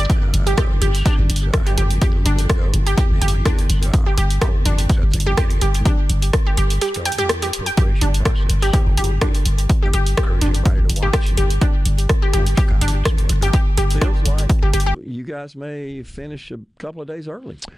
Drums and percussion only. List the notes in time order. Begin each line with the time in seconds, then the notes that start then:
0.10 kick, closed hi-hat
0.34 closed hi-hat
0.47 closed hi-hat
0.58 kick, cross-stick, closed hi-hat
0.82 closed hi-hat
0.95 closed hi-hat
1.06 kick, closed hi-hat
1.30 closed hi-hat
1.36 closed hi-hat
1.54 kick, cross-stick, closed hi-hat
1.67 closed hi-hat
1.78 closed hi-hat
1.90 closed hi-hat
2.02 kick, closed hi-hat
2.26 closed hi-hat
2.39 closed hi-hat
2.50 kick, cross-stick, closed hi-hat
2.74 closed hi-hat
2.87 closed hi-hat
2.98 kick, closed hi-hat
3.22 closed hi-hat
3.28 closed hi-hat
3.46 kick, cross-stick, closed hi-hat
3.59 closed hi-hat
3.70 closed hi-hat
3.83 closed hi-hat
3.94 kick, closed hi-hat
4.18 closed hi-hat
4.30 closed hi-hat
4.42 kick, cross-stick, closed hi-hat
4.66 closed hi-hat
4.78 closed hi-hat
4.89 kick, closed hi-hat
5.13 closed hi-hat
5.20 closed hi-hat
5.38 kick, cross-stick, closed hi-hat
5.50 closed hi-hat
5.61 closed hi-hat
5.74 closed hi-hat
5.85 kick, closed hi-hat
6.09 closed hi-hat
6.22 closed hi-hat
6.33 kick, cross-stick, closed hi-hat
6.57 closed hi-hat
6.70 closed hi-hat
6.81 closed hi-hat
6.94 closed hi-hat
7.05 closed hi-hat
7.12 closed hi-hat
7.18 closed hi-hat
7.29 cross-stick, closed hi-hat
7.42 closed hi-hat
7.53 closed hi-hat
7.66 closed hi-hat
7.77 kick, closed hi-hat
8.01 closed hi-hat
8.14 closed hi-hat
8.25 kick, cross-stick, closed hi-hat
8.50 closed hi-hat
8.62 closed hi-hat
8.73 kick, closed hi-hat
8.97 closed hi-hat
9.04 closed hi-hat
9.21 kick, cross-stick, closed hi-hat
9.35 closed hi-hat
9.46 closed hi-hat
9.58 closed hi-hat
9.69 kick, closed hi-hat
9.93 closed hi-hat
10.06 closed hi-hat
10.17 kick, cross-stick, closed hi-hat
10.41 closed hi-hat
10.54 closed hi-hat
10.65 kick, closed hi-hat
10.89 closed hi-hat
10.96 closed hi-hat
11.13 kick, cross-stick, closed hi-hat
11.26 closed hi-hat
11.37 closed hi-hat
11.50 closed hi-hat
11.61 kick, closed hi-hat
11.85 closed hi-hat
11.98 closed hi-hat
12.09 kick, cross-stick, closed hi-hat
12.33 closed hi-hat
12.46 closed hi-hat
12.57 kick, closed hi-hat
12.81 closed hi-hat
12.88 closed hi-hat
13.05 kick, cross-stick, closed hi-hat
13.18 closed hi-hat
13.29 closed hi-hat
13.42 closed hi-hat
13.53 kick, closed hi-hat
13.77 closed hi-hat
13.90 closed hi-hat
14.01 kick, cross-stick, closed hi-hat
14.26 closed hi-hat
14.38 closed hi-hat
14.49 kick, closed hi-hat
14.74 closed hi-hat
14.80 closed hi-hat